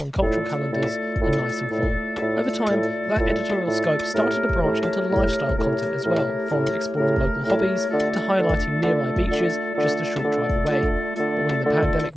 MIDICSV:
0, 0, Header, 1, 6, 480
1, 0, Start_track
1, 0, Key_signature, -1, "minor"
1, 0, Tempo, 993377
1, 105, Time_signature, 4, 2, 24, 8
1, 1066, Tempo, 967742
1, 2506, Tempo, 934579
1, 6104, End_track
2, 0, Start_track
2, 0, Title_t, "Flute"
2, 0, Program_c, 0, 73
2, 117, Note_on_c, 0, 74, 31
2, 345, Note_off_c, 0, 74, 0
2, 351, Note_on_c, 0, 74, 27
2, 584, Note_off_c, 0, 74, 0
2, 595, Note_on_c, 0, 74, 27
2, 824, Note_off_c, 0, 74, 0
2, 826, Note_on_c, 0, 74, 29
2, 1055, Note_off_c, 0, 74, 0
2, 1058, Note_on_c, 0, 74, 30
2, 1300, Note_off_c, 0, 74, 0
2, 1306, Note_on_c, 0, 74, 28
2, 1544, Note_off_c, 0, 74, 0
2, 1548, Note_on_c, 0, 74, 26
2, 1782, Note_off_c, 0, 74, 0
2, 1790, Note_on_c, 0, 74, 28
2, 2021, Note_off_c, 0, 74, 0
2, 2026, Note_on_c, 0, 73, 30
2, 2261, Note_off_c, 0, 73, 0
2, 2265, Note_on_c, 0, 73, 28
2, 2495, Note_off_c, 0, 73, 0
2, 2498, Note_on_c, 0, 73, 29
2, 2741, Note_off_c, 0, 73, 0
2, 2748, Note_on_c, 0, 73, 29
2, 2984, Note_off_c, 0, 73, 0
2, 2991, Note_on_c, 0, 73, 32
2, 3224, Note_off_c, 0, 73, 0
2, 3230, Note_on_c, 0, 73, 31
2, 3462, Note_off_c, 0, 73, 0
2, 3465, Note_on_c, 0, 73, 28
2, 3598, Note_off_c, 0, 73, 0
2, 3707, Note_on_c, 0, 73, 32
2, 3941, Note_off_c, 0, 73, 0
2, 3947, Note_on_c, 0, 74, 34
2, 4177, Note_off_c, 0, 74, 0
2, 4180, Note_on_c, 0, 74, 32
2, 4410, Note_off_c, 0, 74, 0
2, 4413, Note_on_c, 0, 74, 31
2, 4648, Note_off_c, 0, 74, 0
2, 4655, Note_on_c, 0, 74, 35
2, 4889, Note_off_c, 0, 74, 0
2, 4902, Note_on_c, 0, 74, 37
2, 5131, Note_off_c, 0, 74, 0
2, 5136, Note_on_c, 0, 74, 39
2, 5370, Note_off_c, 0, 74, 0
2, 5381, Note_on_c, 0, 74, 36
2, 5616, Note_off_c, 0, 74, 0
2, 5627, Note_on_c, 0, 74, 36
2, 5862, Note_off_c, 0, 74, 0
2, 5866, Note_on_c, 0, 74, 36
2, 6101, Note_off_c, 0, 74, 0
2, 6104, End_track
3, 0, Start_track
3, 0, Title_t, "Oboe"
3, 0, Program_c, 1, 68
3, 109, Note_on_c, 1, 69, 31
3, 342, Note_off_c, 1, 69, 0
3, 355, Note_on_c, 1, 69, 26
3, 587, Note_off_c, 1, 69, 0
3, 590, Note_on_c, 1, 69, 30
3, 824, Note_off_c, 1, 69, 0
3, 832, Note_on_c, 1, 69, 27
3, 1064, Note_off_c, 1, 69, 0
3, 1076, Note_on_c, 1, 69, 28
3, 1309, Note_off_c, 1, 69, 0
3, 1312, Note_on_c, 1, 69, 27
3, 1547, Note_off_c, 1, 69, 0
3, 1557, Note_on_c, 1, 69, 26
3, 1780, Note_off_c, 1, 69, 0
3, 1783, Note_on_c, 1, 69, 27
3, 2018, Note_off_c, 1, 69, 0
3, 2027, Note_on_c, 1, 70, 33
3, 2257, Note_off_c, 1, 70, 0
3, 2260, Note_on_c, 1, 70, 28
3, 2496, Note_off_c, 1, 70, 0
3, 2498, Note_on_c, 1, 70, 33
3, 2741, Note_off_c, 1, 70, 0
3, 2747, Note_on_c, 1, 70, 30
3, 2981, Note_off_c, 1, 70, 0
3, 2984, Note_on_c, 1, 70, 33
3, 3220, Note_off_c, 1, 70, 0
3, 3236, Note_on_c, 1, 70, 27
3, 3394, Note_off_c, 1, 70, 0
3, 3460, Note_on_c, 1, 70, 34
3, 3698, Note_off_c, 1, 70, 0
3, 3706, Note_on_c, 1, 70, 30
3, 3938, Note_off_c, 1, 70, 0
3, 3941, Note_on_c, 1, 69, 38
3, 4174, Note_off_c, 1, 69, 0
3, 4177, Note_on_c, 1, 69, 33
3, 4411, Note_off_c, 1, 69, 0
3, 4414, Note_on_c, 1, 69, 36
3, 4639, Note_off_c, 1, 69, 0
3, 4642, Note_on_c, 1, 69, 34
3, 4883, Note_off_c, 1, 69, 0
3, 4890, Note_on_c, 1, 69, 38
3, 5116, Note_off_c, 1, 69, 0
3, 5119, Note_on_c, 1, 69, 32
3, 5361, Note_off_c, 1, 69, 0
3, 5366, Note_on_c, 1, 69, 41
3, 5609, Note_off_c, 1, 69, 0
3, 5614, Note_on_c, 1, 69, 37
3, 5855, Note_off_c, 1, 69, 0
3, 5860, Note_on_c, 1, 69, 47
3, 6098, Note_off_c, 1, 69, 0
3, 6104, End_track
4, 0, Start_track
4, 0, Title_t, "Clarinet"
4, 0, Program_c, 2, 71
4, 104, Note_on_c, 2, 65, 31
4, 339, Note_off_c, 2, 65, 0
4, 343, Note_on_c, 2, 65, 25
4, 580, Note_off_c, 2, 65, 0
4, 586, Note_on_c, 2, 65, 26
4, 819, Note_off_c, 2, 65, 0
4, 822, Note_on_c, 2, 65, 22
4, 1058, Note_off_c, 2, 65, 0
4, 1067, Note_on_c, 2, 65, 31
4, 1305, Note_off_c, 2, 65, 0
4, 1308, Note_on_c, 2, 65, 25
4, 1545, Note_off_c, 2, 65, 0
4, 1554, Note_on_c, 2, 65, 30
4, 1778, Note_off_c, 2, 65, 0
4, 1781, Note_on_c, 2, 65, 29
4, 2017, Note_off_c, 2, 65, 0
4, 2024, Note_on_c, 2, 67, 29
4, 2260, Note_off_c, 2, 67, 0
4, 2265, Note_on_c, 2, 67, 24
4, 2490, Note_off_c, 2, 67, 0
4, 2493, Note_on_c, 2, 67, 27
4, 2738, Note_off_c, 2, 67, 0
4, 2745, Note_on_c, 2, 67, 28
4, 2982, Note_off_c, 2, 67, 0
4, 2986, Note_on_c, 2, 67, 30
4, 3212, Note_off_c, 2, 67, 0
4, 3215, Note_on_c, 2, 67, 31
4, 3455, Note_off_c, 2, 67, 0
4, 3460, Note_on_c, 2, 67, 32
4, 3629, Note_off_c, 2, 67, 0
4, 3700, Note_on_c, 2, 67, 32
4, 3934, Note_off_c, 2, 67, 0
4, 3937, Note_on_c, 2, 65, 38
4, 4174, Note_off_c, 2, 65, 0
4, 4176, Note_on_c, 2, 65, 35
4, 4405, Note_off_c, 2, 65, 0
4, 4408, Note_on_c, 2, 65, 35
4, 4642, Note_off_c, 2, 65, 0
4, 4646, Note_on_c, 2, 65, 34
4, 4885, Note_off_c, 2, 65, 0
4, 4890, Note_on_c, 2, 65, 35
4, 5125, Note_off_c, 2, 65, 0
4, 5128, Note_on_c, 2, 65, 36
4, 5364, Note_off_c, 2, 65, 0
4, 5367, Note_on_c, 2, 65, 39
4, 5606, Note_off_c, 2, 65, 0
4, 5609, Note_on_c, 2, 65, 37
4, 5852, Note_off_c, 2, 65, 0
4, 5860, Note_on_c, 2, 65, 43
4, 6096, Note_off_c, 2, 65, 0
4, 6104, End_track
5, 0, Start_track
5, 0, Title_t, "French horn"
5, 0, Program_c, 3, 60
5, 109, Note_on_c, 3, 57, 26
5, 340, Note_off_c, 3, 57, 0
5, 343, Note_on_c, 3, 57, 26
5, 571, Note_off_c, 3, 57, 0
5, 574, Note_on_c, 3, 57, 27
5, 814, Note_off_c, 3, 57, 0
5, 817, Note_on_c, 3, 57, 26
5, 1053, Note_off_c, 3, 57, 0
5, 1056, Note_on_c, 3, 57, 27
5, 1299, Note_off_c, 3, 57, 0
5, 1306, Note_on_c, 3, 57, 23
5, 1540, Note_off_c, 3, 57, 0
5, 1543, Note_on_c, 3, 57, 26
5, 1780, Note_off_c, 3, 57, 0
5, 1782, Note_on_c, 3, 57, 26
5, 2018, Note_off_c, 3, 57, 0
5, 2024, Note_on_c, 3, 57, 28
5, 2260, Note_off_c, 3, 57, 0
5, 2269, Note_on_c, 3, 57, 28
5, 2494, Note_off_c, 3, 57, 0
5, 2497, Note_on_c, 3, 57, 31
5, 2740, Note_off_c, 3, 57, 0
5, 2746, Note_on_c, 3, 57, 28
5, 2912, Note_off_c, 3, 57, 0
5, 2981, Note_on_c, 3, 57, 30
5, 3219, Note_off_c, 3, 57, 0
5, 3226, Note_on_c, 3, 57, 27
5, 3453, Note_off_c, 3, 57, 0
5, 3456, Note_on_c, 3, 57, 33
5, 3694, Note_off_c, 3, 57, 0
5, 3697, Note_on_c, 3, 57, 32
5, 3930, Note_off_c, 3, 57, 0
5, 3933, Note_on_c, 3, 57, 35
5, 4172, Note_off_c, 3, 57, 0
5, 4182, Note_on_c, 3, 57, 31
5, 4412, Note_off_c, 3, 57, 0
5, 4415, Note_on_c, 3, 57, 35
5, 4642, Note_off_c, 3, 57, 0
5, 4645, Note_on_c, 3, 57, 34
5, 4884, Note_off_c, 3, 57, 0
5, 4888, Note_on_c, 3, 57, 39
5, 5122, Note_off_c, 3, 57, 0
5, 5125, Note_on_c, 3, 57, 37
5, 5364, Note_off_c, 3, 57, 0
5, 5369, Note_on_c, 3, 57, 38
5, 5610, Note_off_c, 3, 57, 0
5, 5617, Note_on_c, 3, 57, 36
5, 5857, Note_off_c, 3, 57, 0
5, 5861, Note_on_c, 3, 57, 38
5, 6038, Note_off_c, 3, 57, 0
5, 6104, End_track
6, 0, Start_track
6, 0, Title_t, "Bassoon"
6, 0, Program_c, 4, 70
6, 105, Note_on_c, 4, 45, 32
6, 183, Note_off_c, 4, 45, 0
6, 347, Note_on_c, 4, 45, 25
6, 425, Note_off_c, 4, 45, 0
6, 586, Note_on_c, 4, 45, 30
6, 664, Note_off_c, 4, 45, 0
6, 825, Note_on_c, 4, 45, 28
6, 902, Note_off_c, 4, 45, 0
6, 1070, Note_on_c, 4, 45, 30
6, 1149, Note_off_c, 4, 45, 0
6, 1314, Note_on_c, 4, 45, 31
6, 1394, Note_off_c, 4, 45, 0
6, 1559, Note_on_c, 4, 45, 32
6, 1638, Note_off_c, 4, 45, 0
6, 1795, Note_on_c, 4, 45, 28
6, 1874, Note_off_c, 4, 45, 0
6, 2029, Note_on_c, 4, 45, 34
6, 2108, Note_off_c, 4, 45, 0
6, 2273, Note_on_c, 4, 45, 28
6, 2352, Note_off_c, 4, 45, 0
6, 2509, Note_on_c, 4, 45, 34
6, 2591, Note_off_c, 4, 45, 0
6, 2752, Note_on_c, 4, 45, 29
6, 2834, Note_off_c, 4, 45, 0
6, 2991, Note_on_c, 4, 45, 34
6, 3073, Note_off_c, 4, 45, 0
6, 3230, Note_on_c, 4, 45, 30
6, 3313, Note_off_c, 4, 45, 0
6, 3474, Note_on_c, 4, 45, 38
6, 3556, Note_off_c, 4, 45, 0
6, 3716, Note_on_c, 4, 45, 33
6, 3798, Note_off_c, 4, 45, 0
6, 3952, Note_on_c, 4, 50, 41
6, 4035, Note_off_c, 4, 50, 0
6, 4189, Note_on_c, 4, 50, 35
6, 4271, Note_off_c, 4, 50, 0
6, 4420, Note_on_c, 4, 50, 41
6, 4502, Note_off_c, 4, 50, 0
6, 4664, Note_on_c, 4, 50, 36
6, 4746, Note_off_c, 4, 50, 0
6, 4902, Note_on_c, 4, 50, 36
6, 4985, Note_off_c, 4, 50, 0
6, 5143, Note_on_c, 4, 50, 40
6, 5225, Note_off_c, 4, 50, 0
6, 5381, Note_on_c, 4, 50, 43
6, 5464, Note_off_c, 4, 50, 0
6, 5628, Note_on_c, 4, 50, 38
6, 5711, Note_off_c, 4, 50, 0
6, 5869, Note_on_c, 4, 50, 46
6, 5951, Note_off_c, 4, 50, 0
6, 6104, End_track
0, 0, End_of_file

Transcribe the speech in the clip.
and cultural calendars are nice and full. Over time, that editorial scope started to branch into lifestyle content as well, from exploring local hobbies to highlighting nearby beaches just a short drive away. But when the pandemic